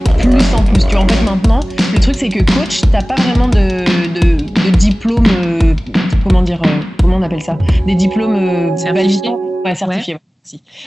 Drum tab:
HH |x-xxx-xxx-xxx-x-|x-xxx-x-x-x-x-x-|x-xxx-xxx-xxx-x-|x-xxx-x-x-x-x-x-|
SD |----o-------o---|----o-------o---|----o-------o---|----o-------o---|
T2 |----------------|----------------|----------------|----------------|
FT |----------------|----------------|----------------|----------------|
BD |o-----o-o-------|o-----o----o----|o-----o-o-------|o-----o----o----|

HH |x-xxx-xxx-xxx-x-|----------------|----------------|
SD |----o-------o---|----------------|----------------|
T2 |----------------|------o---------|----------------|
FT |----------------|-------o--------|----------------|
BD |o-----o-o-------|o-------o-------|----------------|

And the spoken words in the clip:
plus en plus. Tu vois, en fait, maintenant, le truc, c'est que coach, t'as pas vraiment de, de, de diplôme, euh, comment dire, euh, comment on appelle ça? Des diplômes euh, certifiés. Ouais, certifiés.